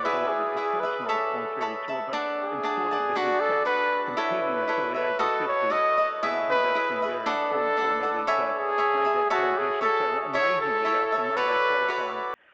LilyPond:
<<
  \new Staff \with { instrumentName = "Cavaquinho" } { \time 2/4 \key a \major \tempo 4 = 117 <e' gis' b' e''>4 <e' gis' b' e''>8 <gis' b' e''>8 | <cis'' e'' a'' b''>4 <cis'' e'' a'' b''>8 <e'' a'' b''>8 | <d' d'' fis'' a''>4 <d' d'' fis'' a''>8 <d'' fis'' a''>8 | <d' b' d'' fis''>4 <d' b' d'' fis''>4 |
<e' a' cis'' e''>4 <e' a' cis'' e''>8 <a' cis'' e''>8 | <fis' a' b' dis''>4 <fis' a' b' dis''>8 <a' b' dis''>8 | <e' gis' b' e''>4 <e' gis' b' e''>8 <gis' b' e''>8 | <d' a' d'' fis''>4 <d' a' d'' fis''>8 <a' d'' fis''>8 |
<cis'' e'' gis'' b''>4 <cis'' e'' gis'' b''>8 <e'' gis'' b''>8 | <cis'' e'' a'' b''>4 <cis'' e'' a'' b''>4 | <e' a' cis'' e''>4 <e' a' cis'' e''>8 <a' cis'' e''>8 | <fis' b' cis'' d''>4 <fis' b' cis'' d''>4 | }
  \new Staff \with { instrumentName = "Trumpet" } { \time 2/4 \key a \major b'8 gis'4 b'8 | a'4. r8 | r8 gis'4. | fis'8 a'8 b'8. r16 |
r8 b'4 b'8 | a'8 cis''8 dis''8. r16 | r8 b'4. | r8 a'4. |
r8 gis'4. | fis'8 gis'8 a'8. r16 | cis''8 a'8~ \tuplet 3/2 { a'4 a'8 } | b'4. r8 | }
>>